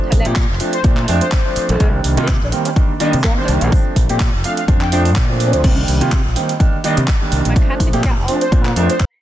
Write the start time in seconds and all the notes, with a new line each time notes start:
Already playing: F3 A3 C4 D4
0.12 A#1, kick, open hi-hat
0.25 A#2 F3 A3 C4 G4, closed hi-hat
0.36 kick, clap, closed hi-hat
0.50 F1
0.60 F3 A3 C4 D4, open hi-hat
0.73 C5, closed hi-hat
0.84 A#2 F3 A3 C4 D4, kick, closed hi-hat
0.97 clap
1.08 F2 F3 A3 C4 D4, open hi-hat
1.21 C5, closed hi-hat
1.32 kick, clap, closed hi-hat
1.45 F3 A3 C4 D4
1.56 muted fingered electric bass stroke, open hi-hat
1.69 A#1, closed hi-hat
1.80 C2 D#3 G3 A#3 D4, kick, closed hi-hat
2.04 C2, open hi-hat
2.17 C3 D#3 G3 A#3 F4, closed hi-hat
2.28 kick, clap, closed hi-hat
2.42 A#1
2.52 D#3 G3 A#3 C4, open hi-hat
2.65 closed hi-hat
2.76 D#3 G3 A#3 D4, kick, closed hi-hat
3.00 D#3 G3 A#3 D4 D#5, open hi-hat
3.13 C3, closed hi-hat
3.24 kick, clap, closed hi-hat
3.37 D#3 G3 A#3 D4 C5
3.48 C2, open hi-hat
3.61 A#1, closed hi-hat
3.72 F3 A3 C4 D4, kick, closed hi-hat
3.96 A#1, kick, open hi-hat
4.09 A#2 F3 A3 C4 G4, closed hi-hat
4.20 kick, clap, closed hi-hat
4.34 F1
4.44 F3 A3 C4 D4 F5, open hi-hat
4.57 F5, closed hi-hat
4.68 F2 F3 A3 C4 D4, kick, closed hi-hat
4.81 G5, clap
4.92 F3 A3 C4 D4 G5, open hi-hat
5.05 open hi-hat
5.16 A#2, kick, clap, closed hi-hat
5.29 F3 A3 C4 D4
5.40 open hi-hat
5.53 D2, closed hi-hat
5.64 C2 D#3 G3 A#3 D4, kick, closed hi-hat, crash
5.88 C2, open hi-hat
6.01 C3 D#3 G3 A#3 F4, closed hi-hat
6.12 kick, clap, closed hi-hat
6.25 A#1
6.36 D#3 G3 A#3 C4, open hi-hat
6.49 closed hi-hat
6.60 D#3 G3 A#3 D4, kick, closed hi-hat
6.84 D#3 G3 A#3 D4 D#5, open hi-hat
6.97 C3, closed hi-hat
7.08 kick, clap, closed hi-hat
7.21 D#3 G3 A#3 D4
7.32 C2, open hi-hat
7.45 A#1, closed hi-hat
7.56 F3 A3 C4 D4, kick, closed hi-hat
7.80 A#1, kick, open hi-hat
7.93 A#2 F3 A3 C4 G4, closed hi-hat
8.04 kick, clap, closed hi-hat
8.17 F1
8.28 F3 A3 C4 D4, open hi-hat
8.41 C5, closed hi-hat
8.52 A#2 F3 A3 C4 D4, kick, closed hi-hat
8.65 clap
8.76 F2 F3 A3 C4 D4, open hi-hat
8.90 C5, closed hi-hat
9.00 kick, clap, closed hi-hat